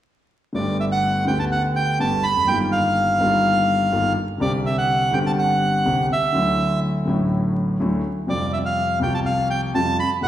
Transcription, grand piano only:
0.53 G1 G2 D3 A3 B3
0.57 G4
1.27 D2 D3 A3 B3 G4
2.00 G1 G2 D3 A3 B3 G4
2.30 E2
2.36 F2
2.43 F#2 G2
2.47 G1 D#3 G3 A#3 F4
3.19 G1 G2 D#3 G3 A#3
3.23 F4
3.92 G1 G2 D#3 G3 A#3 F4
4.38 C2 C3 D3 G3 C4
4.42 G4
5.11 G1 G2 D3 G3 C4
5.15 G4
5.85 C2 C3 D3 G3 C4 G4
6.34 D2 D3 F#3 A3 E4
7.05 A1 A2 D3 F#3 A3
7.10 E4
7.80 D2 D3 F#3 A3 E4
8.27 F2 C3 F3 G3 F4
9.00 C2 C3 F3 G3
9.04 F4
9.74 F2 C3 F3 G3 F4
10.21 A1 A2 C3 E3 A3

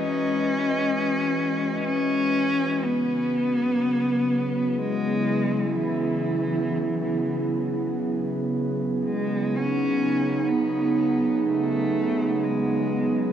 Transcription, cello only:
Already playing: C#4
1.85 C#4
2.83 B3
4.78 G#3
5.75 E3
9.06 G#3
9.55 C#4
10.49 B3
11.47 A3
12.43 G#3

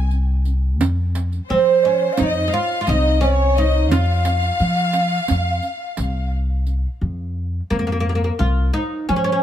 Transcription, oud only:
1.50 C4
1.85 C#4
2.18 D#4
2.48 D#4
2.54 F4
2.81 F4
2.89 D#4
3.21 C#4
3.58 D#4
3.92 F4
7.70 A#3
7.79 A#3
7.87 A#3
7.92 A#3
8.00 A#3
8.09 A#3
8.15 A#3
8.24 A#3
8.39 F4
8.73 D#4
9.09 C#4
9.16 C#4
9.24 C#4
9.32 C#4

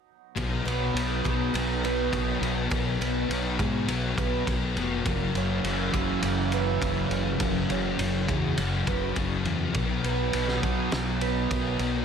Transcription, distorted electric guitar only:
0.35 B2 F#3 B3
0.66 F#3 B3
0.95 B2 F#3 B3
1.25 F#3 B3
1.54 B2 F#3 B3
1.83 F#3 B3
2.12 B2 F#3 B3
2.41 F#3 B3
2.71 B2 F#3 B3
3.00 F#3 B3
3.29 B2 F#3 B3
3.58 F#3 B3
3.86 B2 F#3 B3
4.16 F#3 B3
4.45 B2 F#3 B3
4.74 F#3 B3
5.04 F#2 C#3 F#3
5.34 C#3 F#3
5.63 F#2 C#3 F#3
5.92 C#3 F#3
6.21 F#2 C#3 F#3
6.51 C#3 F#3
6.80 F#2 C#3 F#3
7.08 C#3 F#3
7.39 F#2 C#3 F#3
7.68 C#3 F#3
7.98 F#2 C#3 F#3
8.27 C#3 F#3
8.57 F#2 C#3 F#3
8.86 C#3 F#3
9.15 F#2 C#3 F#3
9.44 C#3 F#3
9.73 B2 F#3 B3
10.03 F#3 B3
10.32 B2 F#3 B3
10.62 F#3 B3
10.92 B2 F#3 B3
11.21 F#3 B3
11.50 B2 F#3 B3
11.79 F#3 B3

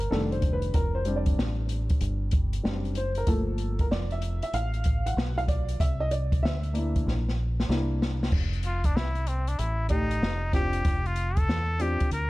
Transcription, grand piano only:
Already playing: A#4
0.11 D#3 G3 A3 D4 A4
0.32 C5
0.53 B4
0.74 A#4
0.95 C5
1.05 G3 C4 D4
1.16 D5
2.63 G3 C4 D4
2.97 C5
3.18 A#4
3.27 F3 A3 A#3 A4
3.81 A#4
3.91 D5
4.12 E5
4.43 E5
4.54 F5
5.06 F#5
5.38 F5
5.48 D5
5.80 E5
6.00 D#5
6.11 D5
6.43 E5
6.73 A#3 D4 E4
7.69 A#3 D4 E4
9.89 A3 D#4 G4 D5
10.53 C4 D4 F4 G4
11.79 C4 D4 F4 G4

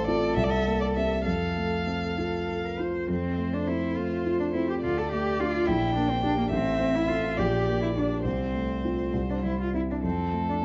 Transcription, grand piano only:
Already playing: A1 A3
0.07 C4 F4
0.36 C2
0.66 A#3
0.96 C4 G4
1.26 F2
1.57 A3
1.87 C4
2.18 F4
2.48 A4
2.79 F4
3.09 F2
3.38 A3
3.68 C4
3.97 A3
4.26 F4
4.55 C4
4.84 D2
5.12 A3
5.40 D4 F4
5.68 A#1
5.96 A#3
6.23 D4 G4
6.51 A1
6.80 C4
7.09 F4 A4
7.39 A#1
7.68 A#3
7.96 D4 G4
8.25 C2
8.54 A3
8.85 C4 F4
9.13 C2
9.44 G3
9.74 C4 E4
10.03 F2
10.33 A3

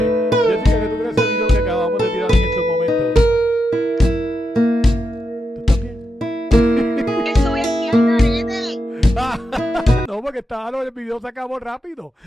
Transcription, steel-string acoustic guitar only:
Already playing: B2 A3 D#4 B4
0.32 A4
0.66 F#3 D#4
1.17 B4
1.50 F#2
1.99 A4
2.29 F#3 B4
2.88 D#4
3.16 F#2 A#4
3.72 E4
4.02 F#3 E4
4.56 A#3
4.86 C#3
5.68 F#3
6.21 E4
6.51 F#2 A#3 E4 A#4
7.07 G#4
7.36 F#3 C#4
7.64 E4
7.93 A#3
8.19 C#3
9.05 F#3
9.58 E4
9.87 B2 D#4 F#4 B4

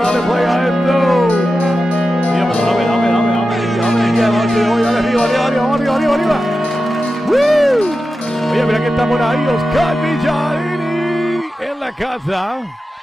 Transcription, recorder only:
0.05 D#5
0.22 F#5
0.35 F5
0.53 D#5
0.67 C#5
1.28 B4
1.46 D#5
1.61 C#5
1.76 F5
1.91 D#5
2.23 F5
2.40 F#5
2.54 F5
3.35 G#5
3.50 F#5
3.82 G#5
4.15 F5
4.19 D#5
4.48 F5
4.66 D#5
4.84 D5
5.03 D#5
5.19 D5
5.91 D#5
8.21 D#5

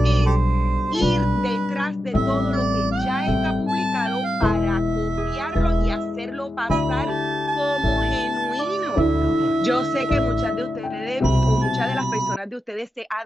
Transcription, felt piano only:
Already playing: B1 B2 G3 D4 G4 D5
0.99 G3 D4 B4 D5
2.13 A1 A2 G3 C4 A4 E5
3.26 G3 C4 A4 E5
4.41 E2 E3 G#3 E4 B4 E5
5.54 G#3 E4 B4 E5
6.69 D2 D3 A3 E4 D5 E5
7.83 A3 E4 D5 E5
8.95 D2 D3 A3 E4 D5 E5
10.09 A3 E4 D5 E5
10.48 E5
10.83 G5
11.20 C2 B2 C3 G4 C5 E5

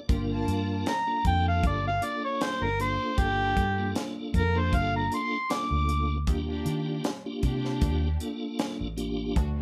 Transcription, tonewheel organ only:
0.09 A#3 D4 F4 A#4
1.07 A#3 D4 F4 A4
2.01 A#3 D4 F4 A4
2.80 A#3 D4 F4 A4
3.78 A#3 D4 F4 A4
4.55 A#3 D4 F4 A4
5.49 A#3 D4 F4 A4
6.27 A#3 D4 F4 G4
7.25 A#3 D4 F4 G4
8.20 A#3 D4 F4 A4
8.97 A#3 D4 F4 G4

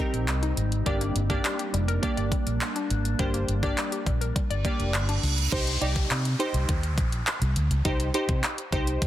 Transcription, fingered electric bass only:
0.13 A#1
0.28 C2
0.57 G#1
0.86 G1
1.15 G1
1.74 F1
2.18 G1
2.47 A#1
2.90 G#1
3.19 G1
3.49 G1
4.07 A#1
4.50 G1
4.79 F1
4.94 G1
5.23 C#2
5.81 C2
6.10 C3
6.54 C2
6.69 D#2
6.98 A#1
7.41 C2
7.56 D2
7.71 C#2
7.85 C2
8.29 C3
8.72 C2
9.02 muted fingered electric bass stroke

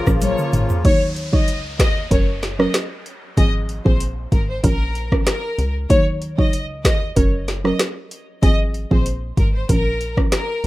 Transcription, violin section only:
0.22 C#5
0.85 C#5
1.33 D#5
1.80 D#5
2.11 C#5
2.59 D#5
3.38 D#5
3.86 C5
4.32 A#4
4.49 C5
4.63 A#4
5.27 A#4
5.90 C#5
6.38 D#5
6.85 D#5
7.16 C#5
7.65 D#5
8.43 D#5
8.91 C5
9.37 A#4
9.54 C5
9.69 A#4
10.32 A#4

